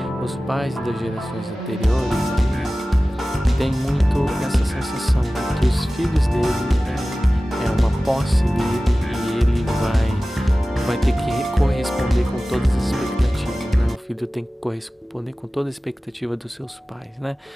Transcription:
Already playing: slap bass F1, tine electric piano F3 G3 C4 E4 A4, clean electric guitar E4 G4 C5, analog synth pad G4 E5 A5, riser
0.76 clean electric guitar E4 G4 A4
1.17 clean electric guitar E4 G4 A4
1.83 tine electric piano G3 A#3 D4 F4 A5, analog synth pad A#3 G4 A5, kick, closed hi-hat, crash
1.98 closed hi-hat
2.10 slap bass G1, clean electric guitar F4 G4 A4 A#4, open hi-hat
2.25 cross-stick, closed hi-hat
2.37 kick, snare, closed hi-hat
2.52 slap bass D2, cross-stick, closed hi-hat
2.64 clean electric guitar F4 G4 A4 A#4, open hi-hat
2.79 cross-stick, closed hi-hat
2.92 slap bass G1, kick, closed hi-hat
3.18 tine electric piano G3 A#3 D4 F4 A4, clean electric guitar F4 G4 A4 A#4, open hi-hat
3.34 slap bass G1, closed hi-hat
3.45 kick, snare, closed hi-hat
3.60 muted clean electric guitar stroke, closed hi-hat
3.73 muted clean electric guitar stroke, open hi-hat
3.88 slap bass G1, closed hi-hat
3.99 tine electric piano G3 A#3 D4 F4 A5, kick, closed hi-hat
4.15 closed hi-hat
4.27 slap bass G1, clean electric guitar F4 G4 A4 A#4, open hi-hat
4.42 cross-stick, closed hi-hat
4.54 kick, snare, closed hi-hat
4.68 slap bass D2, cross-stick, closed hi-hat
4.81 clean electric guitar F4 G4 A4 A#4, open hi-hat
4.96 cross-stick, closed hi-hat
5.07 slap bass G1, kick, closed hi-hat
5.23 snare, closed hi-hat
5.35 tine electric piano G3 A#3 D4 F4 A4, clean electric guitar F4 G4 A4 C5, open hi-hat
5.50 slap bass G1, closed hi-hat
5.62 kick, snare, closed hi-hat
5.77 muted clean electric guitar stroke, closed hi-hat
5.89 muted clean electric guitar stroke, muted slap bass stroke, open hi-hat
6.04 slap bass G1, closed hi-hat
6.15 tine electric piano G3 A#3 D4 F4 A5, kick, closed hi-hat
6.31 closed hi-hat
6.43 slap bass G1, clean electric guitar F4 G4 A4 A#4, open hi-hat
6.58 cross-stick, closed hi-hat
6.70 kick, snare, closed hi-hat
6.85 slap bass D2, cross-stick, closed hi-hat
6.97 clean electric guitar F4 G4 A4 A#4, open hi-hat
7.12 cross-stick, closed hi-hat
7.24 slap bass G1, kick, closed hi-hat
7.51 tine electric piano G3 A#3 D4 F4 A4, clean electric guitar F4 G4 A4 A#4, open hi-hat
7.66 slap bass G1, closed hi-hat
7.78 kick, snare, closed hi-hat
7.93 muted clean electric guitar stroke, closed hi-hat
8.05 muted clean electric guitar stroke, open hi-hat
8.20 slap bass G1, closed hi-hat
8.32 tine electric piano G3 A#3 D4 F4 A5, kick, closed hi-hat
8.47 closed hi-hat
8.59 slap bass G1, clean electric guitar F4 G4 A4 A#4, open hi-hat
8.74 cross-stick, closed hi-hat
8.86 kick, snare, closed hi-hat
9.01 slap bass D2, cross-stick, closed hi-hat
9.13 clean electric guitar F4 G4 A4 A#4, open hi-hat
9.28 cross-stick, closed hi-hat
9.41 slap bass G1, kick, closed hi-hat
9.55 snare, closed hi-hat
9.67 tine electric piano G3 A#3 D4 F4 A4, clean electric guitar F4 G4 A4 A#4, open hi-hat
9.82 slap bass G1, closed hi-hat
9.94 kick, snare, closed hi-hat
10.09 muted clean electric guitar stroke, closed hi-hat
10.21 clean electric guitar D4 F4 A#4 C5, analog synth pad D5 C6, muted slap bass stroke, open hi-hat
10.36 slap bass C2, closed hi-hat
10.48 tine electric piano G3 C4 D4 F4 A#4, kick, closed hi-hat
10.63 closed hi-hat
10.76 slap bass C2, clean electric guitar D4 F4 A#4 C5, open hi-hat
10.90 cross-stick, closed hi-hat
11.02 vibraphone F5, kick, snare, closed hi-hat
11.17 slap bass G1, cross-stick, closed hi-hat
11.29 clean electric guitar D4 F4 A#4 D5, open hi-hat
11.45 cross-stick, closed hi-hat
11.56 slap bass C2, vibraphone C5, kick, closed hi-hat
11.83 tine electric piano G3 C4 D4 F4 A#4, clean electric guitar D4 F4 A#4 D5, open hi-hat
11.99 slap bass C2, closed hi-hat
12.10 vibraphone A#4, kick, snare, closed hi-hat
12.25 muted clean electric guitar stroke, closed hi-hat
12.37 vibraphone A4, muted clean electric guitar stroke, open hi-hat
12.52 slap bass C2, closed hi-hat
12.64 tine electric piano G3 A#3 C4 D4 F4, kick, closed hi-hat
12.79 closed hi-hat
12.92 slap bass C2, clean electric guitar D4 F4 A#4 D5, open hi-hat
13.06 cross-stick, closed hi-hat
13.19 kick, snare, closed hi-hat
13.34 slap bass G1, cross-stick, closed hi-hat
13.46 clean electric guitar D4 F4 A#4 C5, open hi-hat
13.61 cross-stick, closed hi-hat
13.72 slap bass C2, kick, closed hi-hat
13.88 snare, closed hi-hat

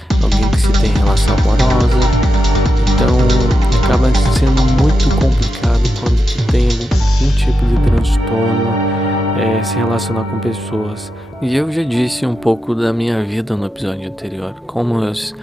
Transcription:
0.10 synth drone G2 G3, synth arpeggio sound G3, ambient pad D4, kick, closed hi-hat, ride, tambourine
0.20 ambient pad A#4, closed hi-hat, tambourine
0.32 sub bass G1, synth arpeggio sound G3, open hi-hat, tambourine
0.43 sub bass G1, synth arpeggio sound G3, closed hi-hat, tambourine
0.48 ambient pad G5 A#5
0.53 kick, closed hi-hat, mid tom, ride, tambourine
0.64 synth arpeggio sound G3, closed hi-hat, tambourine
0.74 sub bass G1, synth arpeggio sound G3, open hi-hat, tambourine
0.85 sub bass G1, closed hi-hat, tambourine
0.95 synth arpeggio sound G3, kick, closed hi-hat, ride, tambourine
1.06 synth arpeggio sound G3, closed hi-hat, mid tom, tambourine
1.17 sub bass G1, open hi-hat, tambourine
1.28 sub bass G1, synth arpeggio sound G3, closed hi-hat, tambourine
1.38 synth arpeggio sound G3, kick, closed hi-hat, ride, tambourine
1.43 closed hi-hat
1.49 closed hi-hat, tambourine
1.59 sub bass G1, synth arpeggio sound G3, mid tom, open hi-hat, tambourine
1.70 sub bass G1, synth arpeggio sound G3, closed hi-hat, tambourine
1.80 kick, closed hi-hat, ride, tambourine
1.91 synth arpeggio sound G3, closed hi-hat, tambourine
2.02 sub bass G1, synth arpeggio sound G3, open hi-hat, tambourine
2.13 sub bass G1, closed hi-hat, mid tom, tambourine
2.23 synth arpeggio sound G3, kick, closed hi-hat, ride, tambourine
2.34 synth arpeggio sound G3, closed hi-hat, tambourine
2.44 sub bass G1, open hi-hat, tambourine
2.55 sub bass G1, synth arpeggio sound G3, closed hi-hat, tambourine
2.63 synth arpeggio sound G3, ambient pad C6, kick, closed hi-hat, mid tom, ride, tambourine
2.77 closed hi-hat, tambourine
2.87 sub bass G1, synth arpeggio sound G3, ambient pad F5, open hi-hat, tambourine
2.98 sub bass G1, synth arpeggio sound G3, closed hi-hat, tambourine
3.08 kick, closed hi-hat, ride, tambourine
3.14 closed hi-hat
3.19 synth arpeggio sound G3, closed hi-hat, mid tom, tambourine
3.29 sub bass G1, synth arpeggio sound G3, open hi-hat, tambourine
3.40 sub bass G1, closed hi-hat, tambourine
3.51 synth arpeggio sound G3, kick, closed hi-hat, ride, tambourine
3.62 synth arpeggio sound G3, closed hi-hat, tambourine
3.72 sub bass G1, mid tom, open hi-hat, tambourine
3.83 sub bass G1, synth arpeggio sound G3, closed hi-hat, tambourine
3.93 synth arpeggio sound G3, kick, closed hi-hat, ride, tambourine
4.04 closed hi-hat, tambourine
4.15 sub bass G1, synth arpeggio sound G3, open hi-hat, tambourine
4.25 sub bass G1, synth arpeggio sound G3, closed hi-hat, mid tom, tambourine
4.36 kick, closed hi-hat, ride, tambourine
4.47 synth arpeggio sound G3, closed hi-hat, tambourine
4.57 sub bass G1, synth arpeggio sound G3, open hi-hat, tambourine
4.68 sub bass G1, closed hi-hat, tambourine
4.78 synth arpeggio sound G3, kick, closed hi-hat, mid tom, ride, tambourine
4.84 closed hi-hat
4.89 synth arpeggio sound G3, closed hi-hat, tambourine
5.00 sub bass G1, open hi-hat, tambourine
5.11 sub bass G1, synth arpeggio sound G3, closed hi-hat, tambourine
5.21 kick, closed hi-hat, ride, tambourine
5.32 closed hi-hat, mid tom, tambourine
5.42 open hi-hat, tambourine
5.53 closed hi-hat, tambourine
5.64 kick, closed hi-hat, ride, tambourine
5.75 closed hi-hat, tambourine
5.85 mid tom, open hi-hat, tambourine
5.96 closed hi-hat, tambourine
6.06 kick, closed hi-hat, ride, tambourine
6.17 closed hi-hat, tambourine
6.27 open hi-hat, tambourine
6.38 closed hi-hat, mid tom, tambourine
6.49 kick, closed hi-hat, ride, tambourine
6.54 closed hi-hat
6.60 closed hi-hat, tambourine
6.70 open hi-hat, tambourine
6.81 closed hi-hat, tambourine
6.91 sub bass G1, synth drone G2 G3, synth arpeggio sound G3, ambient pad D4, kick, crash
6.98 ambient pad A#4
7.05 ambient pad G5
7.11 ambient pad A#5
7.76 mid tom
7.87 floor tom
7.98 kick

